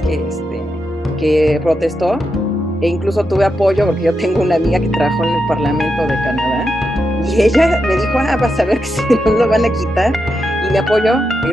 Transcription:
<<
  \new Staff \with { instrumentName = "Pedal steel guitar" } { \time 4/4 \key ees \dorian \tempo 4 = 104 r1 | r1 | r8 bes''8 bes''4 aes''8 aes''8 bes''8 aes''8~ | aes''8 r8 f''8 ees''2 des''8~ |
des''4. f''8 aes''8. ges''8. f''8 | }
  \new Staff \with { instrumentName = "FM electric piano" } { \time 4/4 \key ees \dorian <ges des' ees' f' bes'>1 | <aes c' ees' f' c''>1 | <aes bes des' f' bes'>1 | <aes des' ees' f' c''>1 |
<f ges des' ees' bes'>1 | }
  \new Staff \with { instrumentName = "Ambient pad" } { \time 4/4 \key ees \dorian <ees ges des' f'>1 | <f ees' aes'>1 | <aes bes des'>1 | <des ees' aes' c''>1 |
<ees bes des'>1 | }
  \new Staff \with { instrumentName = "Upright bass" } { \clef bass \time 4/4 \key ees \dorian ees,1 | f,1 | bes,,1 | des,1 |
ees,1 | }
  \new DrumStaff \with { instrumentName = "Drums" } \drummode { \time 4/4 r4 r8. cgl16 r8 cgl8 r8. cgl16 | r4 r8. cgl16 r8 cgl8 r8 cgl8 | r4 r8. cgl16 r8 cgl8 r8. cgl16 | r4 r8. cgl16 r8 cgl8 r8 cgl8 |
r4 r8. cgl16 r8 cgl8 r8. cgl16 | }
>>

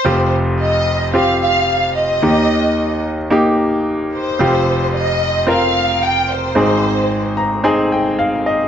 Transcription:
<<
  \new Staff \with { instrumentName = "Violin section" } { \time 4/4 \key f \minor \tempo 4 = 111 c''8 r8 ees''4 f''8 f''4 ees''8~ | ees''4. r2 c''8~ | c''4 ees''4 f''4 g''8 c''8~ | c''4. r2 r8 | }
  \new Staff \with { instrumentName = "Grand piano" } { \time 4/4 \key f \minor << { r1 | r1 | r1 | r4. bes''8 aes''8 g''8 f''8 ees''8 | } \\ { <c' f' g'>4. r8 <c' f' g'>4. r8 | <bes ees' g'>4. r8 <bes ees' g'>4. r8 | <c' f' g'>4. r8 <c' f' bes'>4. r8 | <c' ees' aes'>4. r8 <c' ees' aes'>4. r8 | } >> }
  \new Staff \with { instrumentName = "Grand piano" } { \clef bass \time 4/4 \key f \minor <f,, f,>1 | <ees, ees>1 | <f,, f,>1 | <aes,, aes,>1 | }
>>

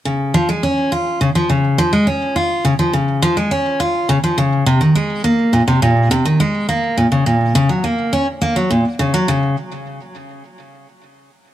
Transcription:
\new Staff \with { instrumentName = "Steel-string acoustic guitar" } { \clef bass \time 4/4 \key des \major \tempo 4 = 104 des8 f16 aes16 des'8 f'8 des16 f16 des8 f16 aes16 des'8 | f'8 des16 f16 des8 f16 aes16 des'8 f'8 des16 f16 des8 | c16 ees16 aes8 bes8 bes,16 c16 bes,8 c16 ees16 aes8 bes8 | bes,16 des16 bes,8 des16 ges16 bes8 des'16 r16 bes16 ges16 bes,16 r16 des16 ges16 |
des8 r2. r8 | }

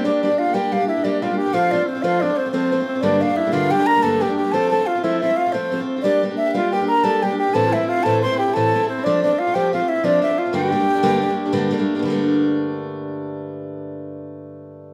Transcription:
<<
  \new Staff \with { instrumentName = "Flute" } { \time 9/8 \key g \dorian \tempo 4. = 120 d''8 d''8 f''8 g''8 f''8 e''8 d''8 f''8 g''8 | f''8 d''8 c''8 f''8 d''8 c''8 c''4. | d''8 f''8 e''8 f''8 g''8 bes''8 a''8 g''8 g''8 | a''8 a''8 f''8 e''8 e''8 f''8 c''4. |
d''8 r8 e''16. e''32 f''8 g''8 bes''8 a''8 g''8 g''8 | a''8 e''8 f''8 a''8 c'''8 g''8 a''4 c''8 | d''8 d''8 f''8 g''8 f''8 e''8 d''8 e''8 f''8 | g''2.~ g''8 r4 |
r1 r8 | r1 r8 | }
  \new Staff \with { instrumentName = "Alto saxophone" } { \time 9/8 \key g \dorian d'8 d'8 f'8 g'4 e'8 d'8 f'8 g'8 | f'4 c'8 f'8 d'8 c'8 c'4 c'8 | d'4 e'8 f'8 g'8 bes'8 a'8 g'8 g'8 | a'8 a'8 f'8 e'8 e'8 f'8 c'4. |
d'8 r4 f'8 g'8 bes'8 a'8 g'8 g'8 | a'16. f'32 e'8 f'8 a'8 c''8 g'8 a'4 c'8 | d'8 d'8 f'8 g'8 f'8 e'8 d'4 f'8 | g'2.~ g'8 r4 |
r1 r8 | r1 r8 | }
  \new Staff \with { instrumentName = "Steel-string acoustic guitar" } { \time 9/8 \key g \dorian <g bes d' g'>8 <g bes d' g'>16 <bes d' g'>8 <bes d' g'>16 <g bes d' g'>8 <g bes d' g'>16 <bes d' g'>8 <bes d' g'>16 <g bes d' g'>8 <g bes d' g'>16 <bes d' g'>8 <bes d' g'>16 | <f a c' f'>8 <f a c' f'>16 <a c' f'>8 <a c' f'>16 <f a c' f'>8 <f a c' f'>16 <a c' f'>8 <a c' f'>16 <f a c' f'>8 <f a c' f'>16 <a c' f'>8 <a c' f'>16 | <g, d g a bes d'>8 <g a bes d'>16 <g a bes d'>8 <g a bes d'>16 <g, d g a bes d'>8 <g a bes d'>16 <g a bes d'>8 <g a bes d'>16 <g, d g a bes d'>8 <g a bes d'>16 <g a bes d'>8 <g a bes d'>16 | <f a c' f'>8 <f a c' f'>16 <a c' f'>8 <a c' f'>16 <f a c' f'>8 <f a c' f'>16 <a c' f'>8 <a c' f'>16 <f a c' f'>8 <f a c' f'>16 <a c' f'>8 <a c' f'>16 |
<g bes d' g'>8 <g bes d' g'>16 <bes d' g'>8 <bes d' g'>16 <g bes d' g'>8 <g bes d' g'>16 <bes d' g'>8 <bes d' g'>16 <g bes d' g'>8 <g bes d' g'>16 <bes d' g'>8 <bes d' g'>16 | <a, e a c' e'>8 <e a c' e'>16 <a c' e'>8 <a c' e'>16 <a, e a c' e'>8 <e a c' e'>16 <a c' e'>8 <a c' e'>16 <a, e a c' e'>8 <e a c' e'>16 <a c' e'>8 <a c' e'>16 | <f a c' f'>8 <f a c' f'>16 <a c' f'>8 <a c' f'>16 <f a c' f'>8 <f a c' f'>16 <a c' f'>8 <a c' f'>16 <f a c' f'>8 <f a c' f'>16 <a c' f'>8 <a c' f'>16 | <g, d g a bes d'>8 <g a bes d'>16 <g a bes d'>8 <g a bes d'>16 <g, d g a bes d'>8 <g a bes d'>16 <g a bes d'>8 <g a bes d'>16 <g, d g a bes d'>8 <g a bes d'>16 <g a bes d'>8 <g a bes d'>16 |
<g, d g a bes d'>1~ <g, d g a bes d'>8~ | <g, d g a bes d'>1~ <g, d g a bes d'>8 | }
>>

